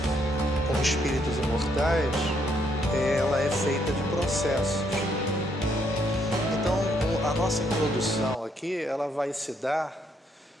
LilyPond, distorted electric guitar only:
\new Staff \with { instrumentName = "Distorted electric guitar" } { \clef bass \time 4/4 \key a \mixolydian \tempo 4 = 86 <d a d'>8 <d a d'>8 <d a d'>16 <a d'>8 <a d'>8 <a d'>16 <d a d'>16 <a d'>16 <d a d'>16 <a d'>16 <d a d'>8 | <g, d g>8 <g, d g>8 <g, d g>16 <d g>8 <d g>8 <d g>16 <g, d g>16 <d g>16 <g, d g>16 <d g>16 <g, d g>8 | <a, e a>8 <a, e a>8 <a, e a>16 <e a>8 <e a>8 <e a>16 <a, e a>16 <e a>16 <a, e a>16 <e a>16 <a, e a>8 | }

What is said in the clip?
como espíritos imortais ela é feita de processos. Então, a nossa introdução aqui, ela vai se dar